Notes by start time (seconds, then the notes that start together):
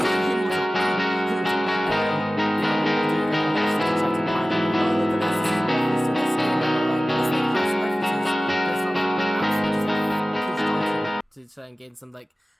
0.03 F#3 G#3 C#4 F#4 A#4
0.50 F#3 G#3 C#4 F#4 A#4
0.74 F#3 G#3 C#4 F#4 A#4
0.97 F#3 G#3 C#4 F#4 A#4
1.44 F#3 G#3 C#4 F#4 A#4
1.66 F#3 G#3 C#4 F#4 A#4
1.90 G#2 D#3 G#3 B3 D#4 A#4
2.37 G#2 D#3 G#3 B3 D#4 A#4
2.62 G#2 D#3 G#3 B3 D#4 A#4
2.84 G#2 D#3 G#3 B3 D#4 A#4
3.32 G#2 D#3 G#3 B3 D#4 A#4
3.55 G#2 D#3 G#3 B3 D#4 A#4
3.79 G#2 E3 F#3 B3 E4
4.26 G#2 E3 F#3 B3 E4
4.50 G#2 E3 F#3 B3 E4
4.73 G#2 E3 F#3 B3 E4
5.20 G#2 E3 F#3 B3 E4
5.44 G#2 E3 F#3 B3 E4
5.68 B2 D#3 F#3 C#4 D#4
6.14 B2 D#3 F#3 C#4 D#4
6.37 B2 D#3 F#3 C#4 D#4
6.60 B2 D#3 F#3 C#4 D#4
7.08 B2 D#3 F#3 C#4 D#4
7.31 B2 D#3 F#3 C#4 D#4
7.54 F#3 G#3 C#4 F#4 A#4
8.02 F#3 G#3 C#4 F#4 A#4
8.25 F#3 G#3 C#4 F#4 A#4
8.48 F#3 G#3 C#4 F#4 A#4
8.94 F#3 G#3 C#4 F#4 A#4
9.18 F#3 G#3 C#4 F#4 A#4
9.41 G#2 D#3 G#3 B3 D#4 A#4
9.64 G#3 B3 D#4 A#4
9.87 G#2 D#3 G#3 B3 D#4 A#4
10.10 G#3 B3 D#4 A#4
10.33 G#3 B3 D#4 A#4
10.57 G#2 D#3 G#3 B3 D#4 A#4
10.81 G#3 B3 D#4 A#4
11.04 G#3 B3 D#4 A#4